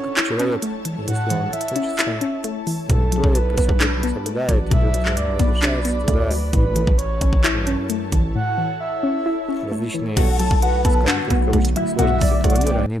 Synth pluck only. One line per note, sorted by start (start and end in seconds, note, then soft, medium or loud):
0.00 0.40 A2 medium
0.00 0.62 E3 medium
0.00 0.39 C#4 medium
0.17 1.31 E4 loud
0.40 1.53 C#4 medium
0.62 1.76 A3 medium
0.85 1.29 E3 medium
1.08 2.21 A2 loud
1.31 2.44 E3 medium
1.76 2.20 C#4 medium
1.99 2.90 E4 loud
2.21 2.90 C#4 medium
2.44 2.90 A3 medium
2.67 2.90 E3 medium
2.90 4.03 B2 loud
3.12 4.26 F#3 medium
3.58 4.02 B3 medium
3.80 4.94 D4 loud
4.03 5.17 B3 medium
4.26 5.40 A3 medium
4.49 4.93 F#3 medium
4.71 5.85 B2 loud
4.94 6.08 F#3 medium
5.40 5.84 B3 medium
5.62 6.53 D4 loud
5.85 6.53 B3 medium
6.08 6.53 A3 medium
6.31 6.53 F#3 medium
6.53 7.67 A2 loud
6.76 7.90 E3 medium
7.21 7.66 C#4 medium
7.44 8.58 E4 loud
7.67 8.81 C#4 medium
7.90 9.03 A3 medium
8.12 8.57 E3 medium
8.35 9.49 A2 medium
8.58 9.71 E3 medium
9.03 9.47 C#4 medium
9.26 10.17 E4 loud
9.49 10.17 C#4 medium
9.72 10.17 A3 medium
9.94 10.17 E3 medium
10.17 11.31 B2 loud
10.40 11.53 F#3 medium
10.85 11.29 B3 medium
11.08 12.21 D4 loud
11.31 12.44 B3 medium
11.53 12.67 A3 medium
11.76 12.20 F#3 medium
11.99 12.86 B2 loud
12.22 12.86 F#3 medium
12.67 12.86 B3 medium